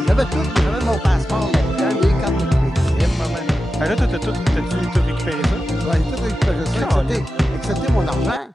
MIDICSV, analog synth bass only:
0, 0, Header, 1, 2, 480
1, 0, Start_track
1, 0, Tempo, 487805
1, 1035, Time_signature, 4, 2, 24, 8
1, 8234, End_track
2, 0, Start_track
2, 0, Title_t, "Analog synth bass"
2, 0, Program_c, 0, 38
2, 78, Note_on_c, 0, 38, 117
2, 245, Note_off_c, 0, 38, 0
2, 314, Note_on_c, 0, 38, 105
2, 482, Note_off_c, 0, 38, 0
2, 556, Note_on_c, 0, 38, 110
2, 724, Note_off_c, 0, 38, 0
2, 794, Note_on_c, 0, 38, 106
2, 962, Note_off_c, 0, 38, 0
2, 1035, Note_on_c, 0, 36, 106
2, 1203, Note_off_c, 0, 36, 0
2, 1275, Note_on_c, 0, 36, 111
2, 1443, Note_off_c, 0, 36, 0
2, 1514, Note_on_c, 0, 36, 97
2, 1682, Note_off_c, 0, 36, 0
2, 1755, Note_on_c, 0, 48, 99
2, 1923, Note_off_c, 0, 48, 0
2, 1998, Note_on_c, 0, 36, 112
2, 2165, Note_off_c, 0, 36, 0
2, 2235, Note_on_c, 0, 36, 97
2, 2403, Note_off_c, 0, 36, 0
2, 2476, Note_on_c, 0, 36, 109
2, 2644, Note_off_c, 0, 36, 0
2, 2715, Note_on_c, 0, 36, 100
2, 2883, Note_off_c, 0, 36, 0
2, 2954, Note_on_c, 0, 34, 107
2, 3291, Note_off_c, 0, 34, 0
2, 3434, Note_on_c, 0, 34, 98
2, 3603, Note_off_c, 0, 34, 0
2, 3675, Note_on_c, 0, 33, 89
2, 3843, Note_off_c, 0, 33, 0
2, 3918, Note_on_c, 0, 34, 100
2, 4085, Note_off_c, 0, 34, 0
2, 4156, Note_on_c, 0, 34, 103
2, 4324, Note_off_c, 0, 34, 0
2, 4396, Note_on_c, 0, 34, 104
2, 4563, Note_off_c, 0, 34, 0
2, 4636, Note_on_c, 0, 34, 98
2, 4804, Note_off_c, 0, 34, 0
2, 4874, Note_on_c, 0, 34, 103
2, 5210, Note_off_c, 0, 34, 0
2, 5354, Note_on_c, 0, 34, 103
2, 5523, Note_off_c, 0, 34, 0
2, 5596, Note_on_c, 0, 33, 91
2, 5763, Note_off_c, 0, 33, 0
2, 5838, Note_on_c, 0, 34, 105
2, 6005, Note_off_c, 0, 34, 0
2, 6076, Note_on_c, 0, 34, 97
2, 6243, Note_off_c, 0, 34, 0
2, 6316, Note_on_c, 0, 34, 106
2, 6484, Note_off_c, 0, 34, 0
2, 6556, Note_on_c, 0, 34, 97
2, 6724, Note_off_c, 0, 34, 0
2, 6794, Note_on_c, 0, 36, 104
2, 7131, Note_off_c, 0, 36, 0
2, 7274, Note_on_c, 0, 36, 103
2, 7443, Note_off_c, 0, 36, 0
2, 7515, Note_on_c, 0, 34, 97
2, 7683, Note_off_c, 0, 34, 0
2, 7758, Note_on_c, 0, 36, 111
2, 7925, Note_off_c, 0, 36, 0
2, 7995, Note_on_c, 0, 36, 90
2, 8163, Note_off_c, 0, 36, 0
2, 8234, End_track
0, 0, End_of_file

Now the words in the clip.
J'avais tout. Moi, j'avais mon passeport là-dedans, mes cartes de crédit. Et un moment. Fait que là, t'as tout, t'as-tu tout récupéré ça? Ouais, j'ai tout récupéré ça, excepté, excepté mon argent.